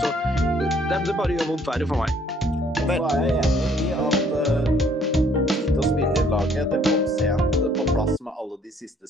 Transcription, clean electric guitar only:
0, 0, Header, 1, 3, 480
1, 0, Start_track
1, 0, Tempo, 681818
1, 498, Time_signature, 4, 2, 24, 8
1, 5754, End_track
2, 0, Start_track
2, 0, Title_t, "Clean electric guitar"
2, 0, Program_c, 0, 27
2, 2427, Note_on_c, 0, 60, 82
2, 2516, Note_off_c, 0, 60, 0
2, 2811, Note_on_c, 0, 58, 70
2, 2871, Note_off_c, 0, 58, 0
2, 2911, Note_on_c, 0, 60, 80
2, 2998, Note_off_c, 0, 60, 0
2, 3289, Note_on_c, 0, 63, 70
2, 3350, Note_off_c, 0, 63, 0
2, 3624, Note_on_c, 0, 63, 71
2, 3714, Note_off_c, 0, 63, 0
2, 3771, Note_on_c, 0, 60, 70
2, 3831, Note_off_c, 0, 60, 0
2, 4105, Note_on_c, 0, 63, 77
2, 4194, Note_off_c, 0, 63, 0
2, 4238, Note_on_c, 0, 67, 75
2, 4303, Note_off_c, 0, 67, 0
2, 4342, Note_on_c, 0, 65, 80
2, 4433, Note_off_c, 0, 65, 0
2, 4728, Note_on_c, 0, 60, 72
2, 4789, Note_off_c, 0, 60, 0
2, 4823, Note_on_c, 0, 63, 69
2, 4913, Note_off_c, 0, 63, 0
2, 5206, Note_on_c, 0, 65, 78
2, 5268, Note_off_c, 0, 65, 0
2, 5547, Note_on_c, 0, 65, 69
2, 5635, Note_off_c, 0, 65, 0
2, 5687, Note_on_c, 0, 63, 75
2, 5748, Note_off_c, 0, 63, 0
2, 5754, End_track
3, 0, Start_track
3, 0, Title_t, "Muted clean electric guitar strokes"
3, 2671, Note_on_c, 9, 29, 41
3, 2741, Note_off_c, 9, 29, 0
3, 3144, Note_on_c, 9, 29, 39
3, 3214, Note_off_c, 9, 29, 0
3, 3385, Note_on_c, 9, 29, 42
3, 3456, Note_off_c, 9, 29, 0
3, 3867, Note_on_c, 9, 29, 44
3, 3938, Note_off_c, 9, 29, 0
3, 4584, Note_on_c, 9, 29, 42
3, 4655, Note_off_c, 9, 29, 0
3, 5063, Note_on_c, 9, 29, 39
3, 5134, Note_off_c, 9, 29, 0
3, 5307, Note_on_c, 9, 29, 43
3, 5377, Note_off_c, 9, 29, 0
3, 5754, End_track
0, 0, End_of_file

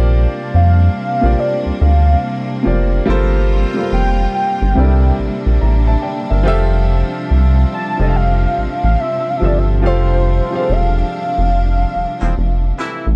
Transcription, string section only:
0, 0, Header, 1, 2, 480
1, 0, Start_track
1, 0, Key_signature, -1, "major"
1, 0, Tempo, 845070
1, 1743, Time_signature, 4, 2, 24, 8
1, 7471, End_track
2, 0, Start_track
2, 0, Title_t, "String section"
2, 0, Program_c, 0, 48
2, 0, Note_on_c, 0, 48, 86
2, 0, Note_on_c, 0, 55, 76
2, 0, Note_on_c, 0, 58, 79
2, 0, Note_on_c, 0, 62, 82
2, 1722, Note_off_c, 0, 62, 0
2, 1723, Note_off_c, 0, 55, 0
2, 1738, Note_on_c, 0, 65, 97
2, 1741, Note_on_c, 0, 55, 74
2, 2677, Note_off_c, 0, 48, 0
2, 2691, Note_off_c, 0, 65, 0
2, 2700, Note_on_c, 0, 62, 86
2, 2705, Note_on_c, 0, 50, 79
2, 3638, Note_off_c, 0, 58, 0
2, 3654, Note_off_c, 0, 50, 0
2, 3660, Note_on_c, 0, 53, 76
2, 3663, Note_on_c, 0, 48, 79
2, 5559, Note_off_c, 0, 62, 0
2, 5577, Note_on_c, 0, 62, 84
2, 7471, Note_off_c, 0, 48, 0
2, 7471, Note_off_c, 0, 53, 0
2, 7471, Note_off_c, 0, 55, 0
2, 7471, Note_off_c, 0, 62, 0
2, 7471, End_track
0, 0, End_of_file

